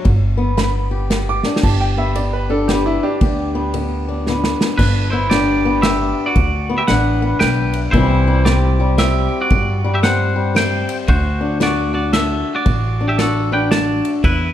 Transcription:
Already playing: steel-string acoustic guitar D4
0.05 upright bass G1, steel-string acoustic guitar G2, kick, ride
0.37 steel-string acoustic guitar B3
0.57 steel-string acoustic guitar D3, upright piano B5, snare, ride
0.91 steel-string acoustic guitar G4
1.10 steel-string acoustic guitar G2, snare, ride
1.29 upright piano D6
1.43 steel-string acoustic guitar D4, snare
1.56 snare
1.63 upright bass G1, steel-string acoustic guitar G2 G4, upright piano A5, kick, crash
1.81 upright piano G5
1.97 steel-string acoustic guitar B3, upright piano E5
2.15 steel-string acoustic guitar D3, upright piano D5, ride
2.33 upright piano B4
2.50 steel-string acoustic guitar D4, upright piano A4
2.68 steel-string acoustic guitar D3 B3, upright piano G4, snare, ride
2.86 upright piano E4
3.03 upright piano D4 G4
3.21 upright bass D2, steel-string acoustic guitar G2 G4, kick, ride
3.55 steel-string acoustic guitar B3
3.74 steel-string acoustic guitar D3, ride
4.09 steel-string acoustic guitar D4
4.27 steel-string acoustic guitar D3 B3, snare
4.44 snare
4.61 snare
4.78 upright bass G1, steel-string acoustic guitar G2, clean electric guitar D4 B4, kick, crash
5.10 steel-string acoustic guitar B3, clean electric guitar E4 C5
5.30 steel-string acoustic guitar D3 D4, clean electric guitar G4 D5, snare, ride
5.65 steel-string acoustic guitar B3
5.82 steel-string acoustic guitar D3, clean electric guitar G4 E5, snare, ride
6.26 clean electric guitar F#4 D5
6.36 upright bass D2, steel-string acoustic guitar G2, kick, ride
6.69 steel-string acoustic guitar B3
6.78 clean electric guitar G4 E5
6.87 upright bass A1, steel-string acoustic guitar D3 D4, clean electric guitar B4 F#5, snare, ride
7.22 steel-string acoustic guitar B3
7.39 upright bass B1, steel-string acoustic guitar D3, clean electric guitar B4 G5, snare, ride
7.73 ride
7.91 upright bass C2, steel-string acoustic guitar C3 E3, clean electric guitar E4 C5, kick, ride
7.96 steel-string acoustic guitar G3 C4 E4
8.28 steel-string acoustic guitar G3
8.45 steel-string acoustic guitar E3 C4, clean electric guitar G4 D5, snare, ride
8.80 steel-string acoustic guitar G3
8.98 steel-string acoustic guitar E3, clean electric guitar G4 E5, snare, ride
9.41 clean electric guitar F#4 D5
9.50 upright bass G2, steel-string acoustic guitar C3, kick, ride
9.84 steel-string acoustic guitar G3
9.94 clean electric guitar G4 E5
10.03 steel-string acoustic guitar E3 C4, clean electric guitar C5 F#5, snare, ride
10.36 steel-string acoustic guitar G3
10.55 steel-string acoustic guitar E3, clean electric guitar C5 G5, snare, ride
10.89 ride
11.08 upright bass D2, steel-string acoustic guitar D3, clean electric guitar F#4 C5, kick, ride
11.41 steel-string acoustic guitar D4
11.60 steel-string acoustic guitar A3 F#4, clean electric guitar F#4 D5, snare, ride
11.94 steel-string acoustic guitar D4, clean electric guitar F#4 D5
12.13 steel-string acoustic guitar A3, clean electric guitar A4 E5, snare, ride
12.55 clean electric guitar F#4 D5
12.66 upright bass A1, steel-string acoustic guitar D3, kick, ride
13.01 steel-string acoustic guitar D4
13.08 clean electric guitar G4 E5
13.18 steel-string acoustic guitar A3 F#4, clean electric guitar A4 F#5, snare, ride
13.52 steel-string acoustic guitar D4, clean electric guitar B4 G5
13.71 steel-string acoustic guitar A3, clean electric guitar D5 A5, snare, ride
14.05 ride
14.24 upright bass E2, steel-string acoustic guitar E2, clean electric guitar E4 B4, kick, ride

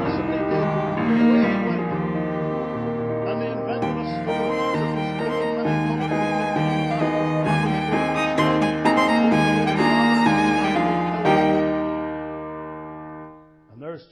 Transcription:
0.05 grand piano C2, violin D#4
0.16 grand piano G3
0.28 grand piano D#4
0.39 grand piano G4
0.50 cello D#3, grand piano G3, violin G4
0.62 grand piano G#3
0.74 grand piano G3
0.86 grand piano G2
0.97 grand piano A#1, cello A#3, violin D#4
1.09 grand piano A#3
1.20 grand piano D#4
1.32 grand piano G4
1.43 grand piano A#1, cello G3, violin F4
1.55 grand piano A#3
1.66 cello F3, grand piano D4
1.78 grand piano G#4
1.91 grand piano D#2, cello F3, violin G4
2.02 grand piano A#3
2.15 grand piano D#4
2.27 grand piano G4
2.38 cello D#3, grand piano A#3
2.51 grand piano C4
2.62 grand piano A#3
2.74 grand piano A#2
2.86 grand piano A#3
2.98 grand piano A#2
3.09 grand piano D#4
3.22 grand piano G4
3.34 grand piano A#3
3.46 grand piano C4
3.58 grand piano A#3
3.70 grand piano A#2
3.81 grand piano D#2 D#3, cello G3, violin G5
4.04 cello F3, violin F5
4.28 cello G3, grand piano A#3 D#4 A#4, violin G5
4.51 cello C4, violin C6
4.74 grand piano D#2 D#3, cello A#3, violin A#5
4.96 cello G3, violin G5
5.19 grand piano A#3 D#4 A#4, cello A#3, violin A#5
5.31 cello C4, violin C6
5.41 cello A#3, violin A#5
5.64 grand piano D#2 D#3, cello G#3, violin G#5
5.99 cello G3, violin G5
6.10 cello G#3, grand piano B3 D#4 G#4, violin G#5
6.56 grand piano D#2 D#3, cello G3, violin G5
6.90 cello F3, violin F5
7.00 cello D#3, grand piano B3 D#4 G#4, violin D#5
7.45 grand piano D#2 D#3, cello G#3, violin G#5
7.69 cello G3, violin G5
7.91 cello G#3, grand piano C4 D#4 G#4, violin G#5
8.15 cello D#4, violin D#6
8.38 grand piano D#2 D#3, cello C4, violin C6
8.61 cello G#3, violin G#5
8.84 cello A#3, grand piano C4 D#4 G#4, violin A#5
8.96 cello C4, violin C6
9.08 cello A#3, violin A#5
9.31 grand piano D#2 D#3, cello G#3, violin G#5
9.67 cello G3, violin G5
9.78 cello A#3, grand piano D4 F4 G#4, violin A#5
10.26 grand piano D#2 D#3, cello G#3, violin G#5
10.62 cello G3, violin G5
10.75 cello F3, grand piano D4 F4 G#4, violin F5
11.25 grand piano D#2 D#3 D#4 G4 A#4 G5, cello G3, violin G5

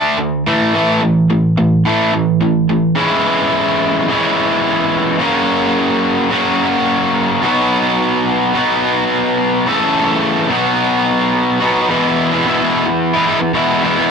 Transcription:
Already playing: overdriven electric guitar D3 A3 D4
0.18 overdriven electric guitar D3 A3
0.47 overdriven electric guitar A2 E3 A3
0.74 overdriven electric guitar A2 E3 A3
1.02 overdriven electric guitar A2 E3
1.30 overdriven electric guitar A2 E3
1.58 overdriven electric guitar A2 E3
1.85 overdriven electric guitar A2 E3 A3
2.13 overdriven electric guitar A2 E3
2.41 overdriven electric guitar A2 E3
2.70 overdriven electric guitar A2 E3
2.96 overdriven electric guitar C#3 E3 G#3 C#4 E4
4.08 overdriven electric guitar C#3 E3 G#3 C#4 E4
5.19 overdriven electric guitar C#3 F#3 A#3 C#4 F#4
6.31 overdriven electric guitar C#3 F#3 A#3 C#4 F#4
7.42 overdriven electric guitar B2 F#3 B3 D#4 F#4
8.54 overdriven electric guitar B2 F#3 B3 D#4 F#4
9.66 overdriven electric guitar C#3 E3 A3 C#4 A4
10.49 overdriven electric guitar B2 F#3 B3 D#4 F#4
11.61 overdriven electric guitar B2 F#3 B3 D#4 F#4
11.89 overdriven electric guitar E2 B2 E3 G#3 B3 E4
12.31 overdriven electric guitar E3 G#3 B3 E4
12.45 overdriven electric guitar E2 B2 E3 G#3 B3 E4
12.59 overdriven electric guitar E3 G#3 B3 E4
12.86 muted overdriven electric guitar stroke
13.14 overdriven electric guitar E3 G#3 B3 E4
13.27 overdriven electric guitar E3 G#3 B3 E4
13.40 muted overdriven electric guitar stroke
13.53 overdriven electric guitar E2 B2 E3 G#3 B3 E4
13.83 overdriven electric guitar E3 G#3 B3 E4
13.97 overdriven electric guitar E3 G#3 B3 E4

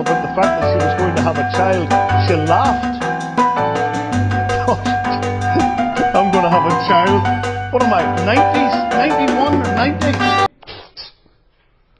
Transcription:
Already playing: upright bass D2
0.06 upright piano E3 F#3 C4, cowbell, high conga, low agogo, maracas
0.25 high conga
0.43 upright piano E4 E5, cowbell, high conga, low timbale, low agogo, maracas
0.61 upright bass F#2, upright piano D4 F#4 A4 D5, maracas
0.80 cowbell, high conga, low conga, low agogo, maracas
0.98 upright bass F#2, upright piano E3 F#3 C4, high conga, maracas
1.17 upright bass G2, cowbell, high conga, low timbale, low agogo, maracas
1.35 cowbell, high conga, low agogo, maracas
1.53 upright piano D3 G3 B3, cowbell, high conga, low agogo, maracas
1.72 high conga, maracas
1.90 upright piano G4 B4 D5 G5, cowbell, high conga, low timbale, low agogo, maracas
2.08 upright bass G2, upright piano D3 G3 B3 F#4 F#5, cowbell, high conga, low agogo, maracas
2.28 cowbell, high conga, maracas
2.46 high conga, low agogo, maracas
2.64 upright bass D2, cowbell, high conga, low timbale, low agogo, maracas
2.83 cowbell, high conga, maracas
3.00 upright piano E3 F#3 C4, cowbell, high conga, low agogo, maracas
3.19 high conga, maracas
3.38 upright piano B4 B5, cowbell, high conga, low timbale, low agogo, maracas
3.56 upright bass A1, upright piano E3 F#3 C4 A4 D5 F#5 A5, maracas
3.75 cowbell, high conga, low conga, high timbale, low agogo, maracas
3.93 high conga, low conga, high timbale, maracas
4.12 upright bass G1, cowbell, high conga, low timbale, low agogo, maracas
4.30 cowbell, high conga, low timbale, low agogo, maracas
4.49 cowbell, high conga, low agogo, maracas
4.67 high conga, maracas
4.85 cowbell, high conga, low timbale, low agogo, maracas
5.04 upright bass G2, upright piano D3 G3 B3, cowbell, high conga, low agogo, maracas
5.23 cowbell, high conga, maracas
5.41 high conga, low agogo, maracas
5.59 upright bass D2, upright piano G5, cowbell, high conga, low timbale, low agogo, maracas
5.78 upright piano F5, cowbell, high conga, maracas
5.92 upright piano F5
5.96 upright piano F#5, cowbell, high conga, low agogo, maracas
6.15 upright piano G5, high conga, maracas
6.33 upright piano A5, cowbell, high conga, low timbale, low agogo, maracas
6.51 upright bass A1, upright piano E3 F#3 C4 B5, maracas
6.70 upright piano C6, cowbell, high conga, low conga, low agogo, maracas
6.88 upright bass A1, upright piano B5, high conga, low conga
7.07 upright bass G1, upright piano A5, cowbell, high conga, low timbale, low agogo, maracas
7.25 upright piano F#5, cowbell, high conga, low agogo, maracas
7.43 cowbell, high conga, low agogo, maracas
7.63 high conga
7.80 cowbell, high conga, low timbale, low agogo, maracas
7.99 upright bass G2, upright piano D3 G3 B3, cowbell, high conga, low agogo, maracas
8.17 cowbell, high conga, maracas
8.36 upright piano G4 B4 D5 G5, high conga, low agogo, maracas
8.54 upright bass D2, upright piano B4 D5 G5 B5, cowbell, high conga, low timbale, low agogo, maracas
8.72 upright piano F4 F5, cowbell, high conga, maracas
8.91 upright piano E3 F#3 C4 F#4 C5 D5 F#5, cowbell, high conga, low agogo, maracas
9.09 upright piano A4 D5 F#5 A5, high conga, maracas
9.28 cowbell, high bongo, high conga, high timbale, low agogo, maracas
9.40 high bongo, high timbale
9.46 upright bass F#2, maracas
9.53 high bongo
9.64 cowbell, high conga, low conga, low timbale, low agogo, maracas
9.77 low bongo, low timbale
9.83 high conga, low conga
9.89 low timbale
10.01 upright bass G2, cowbell, low bongo, high conga, low agogo, maracas
10.13 low bongo
10.20 trumpet section D4 G4, cowbell, high conga, low agogo, maracas
10.26 low bongo, low timbale
10.38 upright piano G3 G4 G5, cowbell, low agogo, maracas

